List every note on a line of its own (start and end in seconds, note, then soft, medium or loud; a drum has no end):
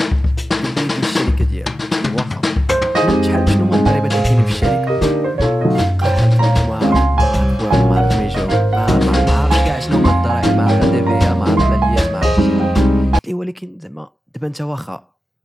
0.11 kick medium
0.24 kick medium
0.37 hi-hat pedal medium
0.50 snare loud
0.64 snare medium
0.76 snare loud
0.89 snare loud
1.02 snare loud
1.15 snare loud
1.15 hi-hat pedal medium
1.28 kick medium
1.40 kick medium
1.66 mid tom loud
1.79 snare soft
1.91 snare loud
1.91 hi-hat pedal medium
2.04 mid tom loud
2.18 mid tom loud
2.30 floor tom medium
2.43 snare loud
2.56 kick medium
2.69 2.93 C5 loud
2.69 floor tom loud
2.69 hi-hat pedal medium
2.81 floor tom loud
2.95 3.32 G#4 medium
2.95 3.32 C5 medium
2.95 3.34 D#5 loud
2.95 snare medium
3.07 3.45 F2 medium
3.07 3.67 G#3 medium
3.07 3.67 C4 medium
3.07 3.67 D#4 medium
3.07 3.67 G4 medium
3.07 brush sweep soft
3.07 kick soft
3.07 snare soft
3.33 3.87 C5 medium
3.33 3.87 D#5 medium
3.33 3.87 G5 medium
3.46 3.84 G2 medium
3.46 kick soft
3.46 snare medium
3.46 hi-hat pedal soft
3.72 3.84 G#3 medium
3.72 3.84 C4 medium
3.72 3.85 D#4 medium
3.72 3.85 G#4 medium
3.72 snare soft
3.85 4.23 G#2 medium
3.85 4.11 C5 medium
3.85 4.60 D#5 medium
3.85 4.12 G#5 medium
3.85 brush sweep soft
3.85 kick soft
3.85 snare soft
4.10 4.61 G#4 medium
4.10 4.60 C5 medium
4.10 4.61 F5 medium
4.10 snare medium
4.10 ride medium
4.24 4.37 A#2 medium
4.24 hi-hat pedal medium
4.37 4.50 G#2 medium
4.49 4.62 F2 medium
4.49 snare soft
4.62 5.00 C3 medium
4.62 4.88 A#4 medium
4.62 5.38 D5 medium
4.62 4.88 F5 medium
4.62 brush sweep medium
4.62 kick soft
4.62 snare soft
4.87 5.01 G4 medium
4.87 5.38 A#4 medium
4.87 5.24 D#5 medium
5.01 5.39 D3 medium
5.01 5.24 A#3 medium
5.01 5.24 D4 medium
5.01 5.24 D#4 medium
5.01 5.25 G4 medium
5.01 kick soft
5.01 snare soft
5.01 hi-hat pedal soft
5.24 5.29 C5 medium
5.38 5.77 B2 medium
5.38 5.64 F4 medium
5.38 6.14 A4 medium
5.38 5.62 C#5 medium
5.38 brush sweep soft
5.38 kick soft
5.38 snare soft
5.61 5.77 F#3 medium
5.61 5.77 A3 medium
5.61 5.77 D#4 medium
5.61 5.76 D#5 medium
5.66 5.78 F4 medium
5.75 6.16 F#2 medium
5.75 5.81 F5 medium
5.75 kick soft
5.75 snare medium
5.75 hi-hat pedal medium
6.02 6.78 C5 medium
6.02 6.41 C#5 medium
6.02 6.43 G5 medium
6.02 snare soft
6.17 6.55 A#2 medium
6.17 brush sweep soft
6.17 kick soft
6.17 snare soft
6.30 snare soft
6.39 7.16 C#5 medium
6.39 6.94 F5 medium
6.39 6.95 A#5 loud
6.39 snare soft
6.55 6.93 D#2 medium
6.55 kick soft
6.55 snare soft
6.55 hi-hat pedal soft
6.80 6.94 G#3 medium
6.80 6.94 C4 medium
6.80 6.94 C#4 medium
6.80 6.94 F4 medium
6.80 snare soft
6.92 7.32 C#2 medium
6.92 7.69 F5 medium
6.92 7.16 G#5 medium
6.92 7.20 C6 loud
6.92 brush sweep soft
6.92 kick soft
6.92 snare soft
7.18 7.70 C5 medium
7.18 7.70 C#5 medium
7.18 7.69 G#5 loud
7.18 kick medium
7.18 crash medium
7.33 7.57 C2 medium
7.33 hi-hat pedal medium
7.59 muted upright bass stroke soft
7.59 snare soft
7.70 8.10 A#1 medium
7.70 7.95 F#3 medium
7.70 7.95 A#3 medium
7.70 7.95 C#4 medium
7.70 7.96 F4 medium
7.70 7.99 C#5 medium
7.70 8.47 F5 medium
7.70 7.98 G#5 medium
7.70 brush sweep soft
7.70 kick soft
7.70 snare soft
7.96 8.48 A#4 medium
7.96 8.48 C#5 medium
7.96 8.33 F#5 medium
8.10 8.49 F1 medium
8.10 kick soft
8.10 snare medium
8.10 hi-hat pedal medium
8.34 8.39 D#5 medium
8.34 snare soft
8.49 8.87 G#1 medium
8.49 9.25 A#4 medium
8.49 9.15 C5 medium
8.49 8.55 F5 medium
8.49 brush sweep soft
8.49 kick soft
8.49 snare soft
8.73 8.88 F#5 medium
8.87 9.26 C2 medium
8.87 9.11 F#3 medium
8.87 9.11 A#3 medium
8.87 9.11 C4 medium
8.87 9.12 D#4 medium
8.87 9.14 D#5 medium
8.87 snare soft
8.87 hi-hat pedal medium
9.01 snare medium
9.13 9.53 C5 medium
9.13 9.52 F5 medium
9.13 snare medium
9.17 9.89 G#4 medium
9.27 9.65 C#2 medium
9.27 brush sweep soft
9.27 kick medium
9.27 snare soft
9.27 crash medium
9.51 10.27 C5 medium
9.51 10.06 F5 medium
9.51 10.00 G#5 medium
9.51 snare medium
9.51 ride medium
9.65 10.04 D#2 medium
9.65 hi-hat pedal soft
9.91 10.03 F3 medium
9.91 10.04 G#3 medium
9.91 10.04 C4 medium
9.91 10.04 D#4 medium
9.91 snare soft
10.04 10.42 F2 medium
10.04 10.41 F5 medium
10.04 10.28 G#5 medium
10.04 10.30 C6 medium
10.04 brush sweep soft
10.04 kick soft
10.04 snare soft
10.30 10.42 G#5 medium
10.43 10.81 G#2 medium
10.43 10.80 F3 soft
10.43 10.82 G#3 soft
10.43 10.83 C4 soft
10.43 10.83 D#4 medium
10.43 10.69 F5 medium
10.43 kick soft
10.43 snare medium
10.43 hi-hat pedal soft
10.67 11.43 A#4 medium
10.67 11.09 C#5 medium
10.67 11.04 G5 medium
10.67 snare soft
10.81 11.19 G2 medium
10.81 11.41 F3 medium
10.81 11.41 G3 medium
10.81 11.41 A#3 medium
10.81 11.42 C#4 medium
10.81 brush sweep soft
10.81 kick soft
10.81 snare soft
11.06 11.58 C#5 medium
11.06 11.61 A#5 medium
11.11 11.58 F5 medium
11.20 11.58 F2 medium
11.20 kick soft
11.20 snare soft
11.20 hi-hat pedal medium
11.45 11.58 E3 medium
11.45 11.58 G#3 medium
11.45 11.59 A#3 soft
11.45 11.59 D#4 medium
11.45 snare soft
11.57 11.96 C2 medium
11.57 12.20 D#5 medium
11.57 11.84 C6 loud
11.57 brush sweep soft
11.57 kick soft
11.57 snare soft
11.61 12.34 E5 medium
11.82 11.97 G#5 medium
11.96 12.36 E2 medium
11.96 12.23 C#5 medium
11.96 kick soft
11.96 snare medium
11.96 hi-hat pedal medium
12.22 12.97 G#4 medium
12.22 12.62 C5 medium
12.22 12.62 D#5 loud
12.22 kick medium
12.22 crash medium
12.37 12.74 F2 medium
12.37 12.60 G3 medium
12.37 12.60 G#3 medium
12.37 12.60 C4 medium
12.37 12.60 D#4 medium
12.37 brush sweep soft
12.60 13.15 D#5 medium
12.60 13.10 G5 medium
12.64 13.15 C5 medium
12.75 13.13 C2 medium
12.75 12.98 G3 medium
12.75 12.99 G#3 medium
12.75 12.99 C4 medium
12.75 12.99 D#4 medium
12.75 kick soft
12.75 snare medium
12.75 hi-hat pedal soft
13.13 13.19 D#2 medium
13.13 13.19 G#5 medium
13.13 brush sweep soft
13.13 kick soft
13.13 snare soft